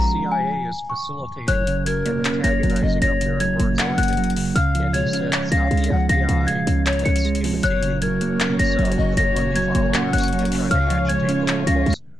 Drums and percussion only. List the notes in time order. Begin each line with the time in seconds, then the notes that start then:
1.48 closed hi-hat
1.67 closed hi-hat
1.86 closed hi-hat
2.06 closed hi-hat
2.25 clap, closed hi-hat
2.44 closed hi-hat
2.63 closed hi-hat
2.70 closed hi-hat
2.76 closed hi-hat
3.02 closed hi-hat
3.21 closed hi-hat
3.40 closed hi-hat
3.60 closed hi-hat
3.79 clap, closed hi-hat
3.98 closed hi-hat
4.03 closed hi-hat
4.08 closed hi-hat
4.13 closed hi-hat
4.17 closed hi-hat
4.24 closed hi-hat
4.30 closed hi-hat
4.36 open hi-hat
4.56 closed hi-hat
4.75 closed hi-hat
4.94 closed hi-hat
5.13 closed hi-hat
5.33 clap, closed hi-hat
5.52 closed hi-hat
5.71 closed hi-hat
5.77 closed hi-hat
5.84 closed hi-hat
6.09 closed hi-hat
6.29 closed hi-hat
6.48 closed hi-hat
6.67 closed hi-hat
6.86 clap, closed hi-hat
6.93 closed hi-hat
6.99 closed hi-hat
7.06 closed hi-hat
7.16 closed hi-hat
7.25 closed hi-hat
7.35 closed hi-hat
7.44 open hi-hat
7.63 closed hi-hat
7.83 closed hi-hat
8.02 closed hi-hat
8.21 closed hi-hat
8.40 clap, closed hi-hat
8.60 closed hi-hat
8.79 closed hi-hat
8.85 closed hi-hat
8.92 closed hi-hat
9.17 closed hi-hat
9.36 closed hi-hat
9.56 closed hi-hat
9.75 closed hi-hat
9.94 clap, closed hi-hat
10.13 closed hi-hat
10.18 closed hi-hat
10.23 closed hi-hat
10.28 closed hi-hat
10.33 closed hi-hat
10.39 closed hi-hat
10.45 closed hi-hat
10.52 open hi-hat
10.71 closed hi-hat
10.90 closed hi-hat
11.09 closed hi-hat
11.29 closed hi-hat
11.48 clap, closed hi-hat
11.67 closed hi-hat
11.86 closed hi-hat